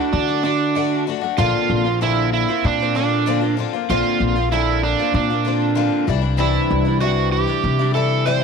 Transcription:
Already playing: F#4
0.00 A3 D4
0.13 D3 D4
0.28 A3 D4 F#4
0.43 D3 A3 D4 F#4
0.75 D3 A3 D4 F#4
1.07 D3 A3 D4 F#4
1.21 A3 D4 F#4
1.37 A#1 A#2 D3 A#3 C4 F4
1.70 A#1
1.85 A#3 C4 F4
2.01 A#2 D3 A#3 C4 E4
2.33 E4
2.49 A#3 C4 F4
2.64 A#2 D4
2.80 A#3 C4 F4
2.95 D3 A#3 C4 D4 F4
3.26 A#2 D3 A#3 C4 F4
3.41 A#3 C4 F4
3.57 D3 A#3 C4 F4
3.73 A#3 C4 F4
3.89 A#1 A#2 D3 A#3 C4 F4
4.20 A#1
4.36 A#3 C4 F4
4.52 A#2 D3 A#3 C4 E4
4.83 D4
4.99 A#3 C4 F4
5.14 A#2 D4
5.30 A#3 C4 F4
5.45 D3 A#3 C4 F4
5.75 A#2 D3 A#3 C4 F4
6.07 C2 E3 G3 D4 E4
6.22 G3 D4 E4
6.37 C3 E3 G3 D4 E4
6.71 C2
6.85 G3 D4 E4
7.00 C3 E3 G3 D4 E4 F#4
7.32 G4
7.47 G3 D4 E4
7.64 C3
7.79 G3 D4 E4
7.94 E3 G3 D4 E4 A4
8.26 C3 E3 G3 D4 E4 C5
8.40 E4

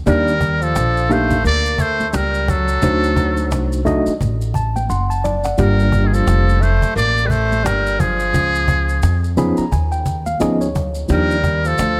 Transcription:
0.06 D#2 G3 A#3 D4 D#4 G4 A#4 D5, cajon bass, maracas
0.28 maracas
0.41 cajon bass, high conga, maracas
0.61 F3 A4, cajon slap, maracas
0.76 A#1, cajon slap, maracas
0.97 maracas
1.10 A3 A#3 D4 D#4 G4 C5 F5, low conga, maracas
1.31 cajon bass, cajon slap, maracas
1.44 D2 A#3 D5, maracas
1.65 maracas
1.78 A3 C5, cajon bass, maracas
1.99 cajon slap, high conga, maracas
2.09 A3 C5
2.13 C#2 G3 A#4, cajon slap, maracas
2.34 maracas
2.48 F#3 A4, cajon bass, low conga, maracas
2.68 cajon slap, maracas
2.82 D2 A3 D4 D#4 F#4 C5, cajon bass, maracas
3.04 maracas
3.16 cajon bass, cajon slap, high conga, maracas
3.37 cajon slap, maracas
3.51 C2, cajon slap, maracas
3.73 maracas
3.85 A3 D4 D#4 F#4 D#5, cajon bass, low conga, maracas
4.06 muted upright bass stroke, cajon slap, maracas
4.21 A1, cajon bass, maracas
4.42 maracas
4.54 A5, cajon bass, maracas
4.75 G5, cajon slap, high conga, maracas
4.90 F#1 F#5 C6, cajon slap, maracas
5.10 A5, maracas
5.24 D5, cajon slap, low conga, maracas
5.44 F#5, cajon slap, maracas
5.58 G1 G3 A#3 D4 F4 G4 A#4, cajon bass, maracas
5.80 maracas
5.92 cajon bass, high conga, maracas
6.05 D#3 G#4
6.12 F3 A4, cajon slap, maracas
6.27 F1, cajon slap, maracas
6.49 maracas
6.61 A3 C5, low conga, maracas
6.82 muted upright bass stroke, cajon bass, cajon slap, maracas
6.95 A1 A#3 D5, cajon slap, maracas
7.18 maracas
7.25 G3 B4
7.29 A3 C5, cajon bass, maracas
7.51 cajon slap, high conga, maracas
7.64 G1 G3 A#4, cajon slap, maracas
7.87 maracas
7.99 F3 G#4, cajon bass, low conga, maracas
8.20 cajon slap, maracas
8.34 C#2, cajon bass, maracas
8.55 maracas
8.68 cajon bass, high conga, maracas
8.88 cajon slap, maracas
9.03 F2, cajon slap, maracas
9.24 maracas
9.37 F3 B3 C#4 D#4 G#4 B5, cajon bass, low conga, maracas
9.57 A#5, muted upright bass stroke, cajon slap, maracas
9.72 D#2 G#5, cajon bass, maracas
9.92 G5, maracas
10.06 cajon bass, maracas
10.26 F5, cajon slap, high conga, maracas
10.40 D2 F3 B3 C#4 D#4 G#4 D#5, cajon slap, maracas
10.61 C#5, maracas
10.75 cajon bass, low conga, maracas
10.95 cajon slap, maracas
11.08 D#2 F3 G3 A#3 D4 D#4 G4, cajon bass, maracas
11.13 A#4
11.30 maracas
11.44 cajon bass, high conga, maracas
11.64 F3 A4, cajon slap, maracas
11.78 D2, cajon slap, maracas

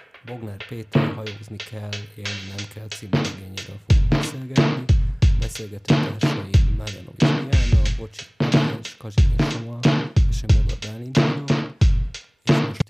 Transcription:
0.14 closed hi-hat
0.27 closed hi-hat
0.60 closed hi-hat
0.93 snare, closed hi-hat
1.26 closed hi-hat
1.60 closed hi-hat
1.93 closed hi-hat
2.26 open hi-hat
2.59 closed hi-hat
2.92 closed hi-hat
3.13 snare
3.25 closed hi-hat
3.58 closed hi-hat
3.90 kick, closed hi-hat
4.12 snare
4.23 closed hi-hat
4.56 snare, closed hi-hat
4.89 kick, closed hi-hat
5.22 kick, closed hi-hat
5.42 closed hi-hat
5.55 closed hi-hat
5.88 snare, closed hi-hat
6.21 snare, closed hi-hat
6.54 kick, closed hi-hat
6.87 closed hi-hat
7.20 snare, closed hi-hat
7.53 kick, open hi-hat
7.73 kick
7.86 closed hi-hat
8.19 closed hi-hat
8.40 snare
8.52 snare, closed hi-hat
8.85 closed hi-hat
9.18 kick, closed hi-hat
9.39 snare
9.51 closed hi-hat
9.84 snare, closed hi-hat
10.17 kick, closed hi-hat
10.49 kick, closed hi-hat
10.69 closed hi-hat
10.82 closed hi-hat
11.15 snare, closed hi-hat
11.48 snare, closed hi-hat
11.81 kick, closed hi-hat
12.14 closed hi-hat
12.47 snare, closed hi-hat

